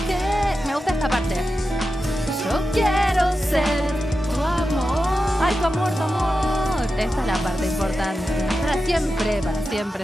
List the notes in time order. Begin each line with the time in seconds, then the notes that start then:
Already playing: D#1 E4
0.09 closed hi-hat
0.20 A#1 D#4, closed hi-hat
0.32 D#1, closed hi-hat
0.43 D#1, closed hi-hat
0.55 closed hi-hat
0.66 closed hi-hat
0.89 D#1 D#4, closed hi-hat
1.01 closed hi-hat
1.11 A#1 E4, snare, clap, closed hi-hat
1.18 closed hi-hat
1.24 D#1, closed hi-hat
1.30 closed hi-hat
1.35 F#4, closed hi-hat
1.47 closed hi-hat
1.58 D#1, open hi-hat
1.70 E4
1.80 snare, clap, closed hi-hat
1.93 F#1, closed hi-hat
2.04 D#1 D#4, closed hi-hat
2.17 closed hi-hat
2.27 C#4, closed hi-hat
2.40 closed hi-hat
2.50 D#1 D#4, closed hi-hat
2.74 G#1 D#4, closed hi-hat
2.86 closed hi-hat
2.96 A#1 E4, closed hi-hat
3.03 closed hi-hat
3.09 G#1, closed hi-hat
3.14 closed hi-hat
3.20 F#4, closed hi-hat
3.32 closed hi-hat
3.43 G#1, closed hi-hat
3.55 E4
3.65 snare, clap, closed hi-hat
3.78 closed hi-hat
3.89 D#4, closed hi-hat
4.01 closed hi-hat
4.12 G#1, closed hi-hat
4.24 closed hi-hat
4.35 closed hi-hat
4.57 G#1 D#4, closed hi-hat
4.70 closed hi-hat
4.81 B1 E4, closed hi-hat
4.89 closed hi-hat
4.93 G#1, closed hi-hat
5.04 F#4, closed hi-hat
5.17 closed hi-hat
5.27 G#1, open hi-hat
5.40 E4
5.50 snare, clap, closed hi-hat
5.63 closed hi-hat
5.74 G#2 D#4, closed hi-hat
5.86 closed hi-hat
5.96 C#4, closed hi-hat
6.09 closed hi-hat
6.19 G#1 D#4, closed hi-hat
6.43 D#1 D#4, closed hi-hat
6.55 closed hi-hat
6.66 E4, closed hi-hat
6.72 closed hi-hat
6.78 D#1, closed hi-hat
6.84 closed hi-hat
6.89 F#4, closed hi-hat
7.01 closed hi-hat
7.12 D#1, closed hi-hat
7.24 E4
7.34 snare, clap, closed hi-hat
7.47 closed hi-hat
7.58 A#1 D#4, closed hi-hat
7.70 D#1, closed hi-hat
7.81 D#1, closed hi-hat
7.93 closed hi-hat
8.04 closed hi-hat
8.27 D#1 D#4, closed hi-hat
8.40 closed hi-hat
8.50 A#1 E4, snare, clap, closed hi-hat
8.57 closed hi-hat
8.63 D#1, closed hi-hat
8.68 closed hi-hat
8.73 F#4, closed hi-hat
8.86 closed hi-hat
8.96 D#1, open hi-hat
9.09 E4
9.19 snare, clap, closed hi-hat
9.32 F#1, closed hi-hat
9.43 D#1 D#4, closed hi-hat
9.55 closed hi-hat
9.66 C#4, closed hi-hat
9.78 closed hi-hat